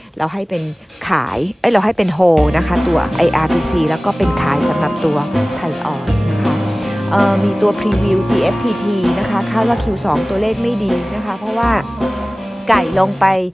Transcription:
0.52 closed hi-hat
0.89 closed hi-hat
1.26 closed hi-hat
1.63 closed hi-hat
2.00 closed hi-hat
2.37 upright bass C2, tine electric piano C3 F3 A#3 D#4, guzheng A#3, kick, closed hi-hat, shaker
2.55 bass clarinet G3, alto saxophone D#4, closed hi-hat, shaker
2.67 bass clarinet G3, alto saxophone D#4
2.73 bass clarinet F3, alto saxophone C4, guzheng C4, snare, closed hi-hat
2.93 closed hi-hat
3.10 upright bass C2, bass clarinet G3, alto saxophone D#4, guzheng G4, closed hi-hat, shaker
3.31 closed hi-hat, shaker
3.48 bass clarinet A#3, guzheng A#3, alto saxophone G4, snare, closed hi-hat
3.67 closed hi-hat, shaker
3.86 closed hi-hat
4.04 tine electric piano C3 F3 A#3 D#4, guzheng C4, closed hi-hat
4.22 upright bass F2, tine electric piano C3 F3 A#3 D#4, guzheng C4, bass clarinet C4, alto saxophone G#4, kick, closed hi-hat, shaker
4.41 snare, closed hi-hat, shaker
4.60 bass clarinet G#3, guzheng D#4, alto saxophone F4, snare, closed hi-hat
4.78 guzheng D#4, closed hi-hat
4.96 bass clarinet G3, alto saxophone D#4, guzheng F4, closed hi-hat, shaker
5.15 closed hi-hat, shaker
5.33 upright bass G#2, bass clarinet F3, guzheng C4, alto saxophone C4, snare, closed hi-hat
5.52 upright bass F3, guzheng D#4, closed hi-hat, shaker
5.70 guzheng F4, closed hi-hat
5.89 guzheng G#4, closed hi-hat
6.07 upright bass G#2, tine electric piano C3 F3 A#3 D#4, guzheng A#3, kick, closed hi-hat, shaker
6.26 bass clarinet G3, alto saxophone D#4, closed hi-hat, shaker
6.44 guzheng C4, snare, closed hi-hat
6.63 closed hi-hat
6.81 upright bass G#2, bass clarinet F3, alto saxophone C4, guzheng G4, closed hi-hat, shaker
6.99 closed hi-hat, shaker
7.18 bass clarinet G3, guzheng C4, alto saxophone D#4, snare, closed hi-hat
7.37 closed hi-hat, shaker
7.55 closed hi-hat
7.73 bass clarinet G#3, guzheng C#4, alto saxophone F4, closed hi-hat
7.92 upright bass A#1, tine electric piano A#2 D#3 G#3 C#4, bass clarinet A#3, guzheng C#4, alto saxophone F4, kick, closed hi-hat, shaker
8.11 closed hi-hat
8.29 guzheng D#4, snare, closed hi-hat
8.48 guzheng D#4, closed hi-hat
8.66 guzheng F4, closed hi-hat, shaker
8.85 closed hi-hat, shaker
9.03 upright bass C#2, guzheng C#4, snare, closed hi-hat, shaker
9.21 upright bass A#2, guzheng D#4, closed hi-hat, shaker
9.40 guzheng F4, closed hi-hat
9.59 guzheng G#4, snare, shaker
9.71 floor tom
9.77 upright bass C2, kick, closed hi-hat
9.96 bass clarinet G3, closed hi-hat
10.14 bass clarinet F3, snare, closed hi-hat
10.33 closed hi-hat
10.51 upright bass C2, bass clarinet G3, closed hi-hat
10.70 closed hi-hat
10.88 bass clarinet A#3, snare, closed hi-hat
11.07 closed hi-hat
11.26 closed hi-hat
11.44 snare, closed hi-hat
11.63 upright bass C#2, bass clarinet C4, kick, closed hi-hat
11.81 bass clarinet A#3, closed hi-hat
11.98 bass clarinet G#3, snare, closed hi-hat
12.18 closed hi-hat
12.36 bass clarinet G3, closed hi-hat
12.55 closed hi-hat
12.73 upright bass F2, bass clarinet F3, snare, closed hi-hat
12.92 upright bass C#3, closed hi-hat
13.11 closed hi-hat
13.29 closed hi-hat

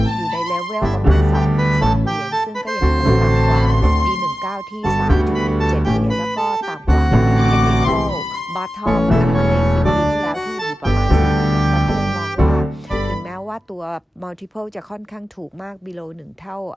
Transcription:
0.07 violin section A5
0.32 violin section B5
0.46 violin section C6
0.81 grand piano G1 G2 D3 G3 B3 G4, upright bass G1, bandoneon B3 D4 E4 G4
0.85 bandoneon E5
1.04 grand piano D2 D3 G3 B3 G4, upright bass D2, bandoneon B3 D4 G4
1.10 bandoneon F#4 F#5
1.34 bandoneon G4 G5
1.58 bandoneon B4 B5
1.80 upright bass A1, grand piano A1 A2 E3 A3 C#4 A4, bandoneon C#4 E4 A4 A5
2.06 bandoneon G4 G5
2.32 bandoneon A4 A5
2.55 bandoneon B4 B5
2.67 bandoneon C5 C6
2.81 grand piano D2 D3 A3 C4 F#4, upright bass D2, bandoneon C4 D4 F#4
3.03 grand piano A1 A2 D3 A3 C4, upright bass A1, bandoneon C4 D4 F#4
3.08 grand piano F#4
3.31 violin section A5
3.57 violin section B5
3.69 violin section C6
3.82 grand piano D2 D3 A3 C4 F#4, upright bass D2, bandoneon C4 D4 F#4
4.84 grand piano G1 G2 D3 G3 B3 F#4, upright bass G1, bandoneon G3 B3 F#4 A4 A5
5.08 grand piano D2 D3 G3 B3 F#4, upright bass D2, bandoneon G3 B3 F#4 G4 G5
5.35 bandoneon B4 B5
5.60 bandoneon A4 A5
5.85 grand piano A1 A2 E3 A3 C#4 G4, upright bass A1, bandoneon A3 C#4 G4 G5
6.10 bandoneon B4 B5
6.37 bandoneon A4 A5
6.62 bandoneon G4 G5
6.87 grand piano D2 D3 A3 C4 F#4, upright bass D2, bandoneon C4 D4 F#4 F#5
7.11 upright bass A1, grand piano A1 A2 D3 A3 C4, bandoneon C4 D4 F#4
7.15 grand piano F#4
7.38 violin section D6
7.86 grand piano C2 C3 E3 G3 C4 G4, upright bass C2, bandoneon C4 E4 G4, violin section C6
8.11 violin section B5
8.34 violin section C6
8.85 grand piano A1 A2 E3 A3 C#4 A4, upright bass A1, bandoneon C#4 E4 A4 C#5
9.08 grand piano E1 E2 E3 A3 C#4, upright bass E1, bandoneon C#4 E4 A4 E5
9.12 grand piano A4
9.34 bandoneon C#4 C#5
9.85 grand piano D2 D3 F#3 A3 D4 A4, upright bass D2, bandoneon D4 F#4 A4 D5
10.34 bandoneon F#4 F#5
10.59 bandoneon A4 A5
10.84 upright bass G1, grand piano G1 G2 G3 B3 D4 A4, bandoneon B3 G4 A4 G5
11.08 grand piano D2 D3 G3 B3 D4, upright bass D2, bandoneon B3 G4 A4
11.12 grand piano A4
11.86 upright bass G1, grand piano G1 G2 G3 B3 D4 A4, bandoneon B3 G4 A4
12.38 grand piano D2 D3 F#3 C4 D4 A4, upright bass D2, bandoneon D4 F#4 C5
12.90 upright bass G1, grand piano G2 B3 G4 A4, bandoneon B3 G4 A4 D5, violin section B5

